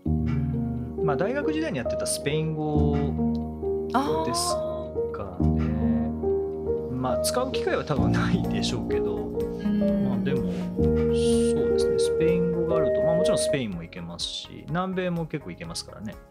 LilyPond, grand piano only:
\new Staff \with { instrumentName = "Grand piano" } { \time 3/4 \key ees \major \tempo 4 = 67 ees,8 bes8 g'8 bes'8 ees''8 bes'8 | ees,8 bes8 g'8 bes'8 ees''8 bes'8 | ees,8 bes8 g'8 bes'8 ees''8 bes'8 | bes,,8 bes8 aes'8 bes'8 d''8 bes'8 |
ees,8 bes8 g'8 bes'8 g'8 bes'8 | }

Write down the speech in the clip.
うーん。まあ大学時代にやってたスペイン語ですかね。まあ使う機会は多分ないでしょうけど、まあでもそうですね、スペイン語があると、まあもちろんスペインも行けますし、南米も結構行けますからね。